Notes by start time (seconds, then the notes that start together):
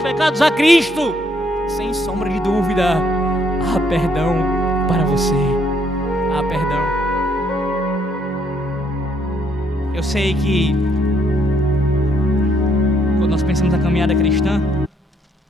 Already playing: C#2 C#3 F#3 G#3 D#4 F#4 G#4
0.24 F#1 F#3 A#4
0.35 C#4
1.21 G#4
1.54 A#5
2.09 G#4
2.16 F#4
3.63 F4
4.08 F#4
5.07 G#4
6.05 A#4
6.55 B4
7.50 C#5
8.00 C#2 C#3
8.57 G#3
8.88 F#4
9.14 D#4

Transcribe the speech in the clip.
pecados a Cristo, sem sombra de dúvida, há perdão para você. Há perdão. Eu sei que quando nós pensamos na caminhada cristã,